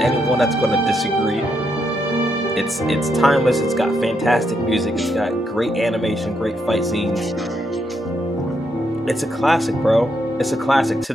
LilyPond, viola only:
\new Staff \with { instrumentName = "Viola" } { \clef bass \time 4/4 \key bes \major \tempo 4 = 88 d16 g16 bes16 g16 d16 g16 bes16 g16 d16 g16 bes16 g16 d16 g16 bes16 g16 | ees16 g16 bes16 g16 ees16 g16 bes16 g16 d16 f16 bes16 d'16 c'8 d'8 | d'1 | c'1 | }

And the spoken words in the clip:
anyone that's going to disagree. It's it's timeless. It's got fantastic music. It's got great animation, great fight scenes. It's a classic, bro. It's a classic. To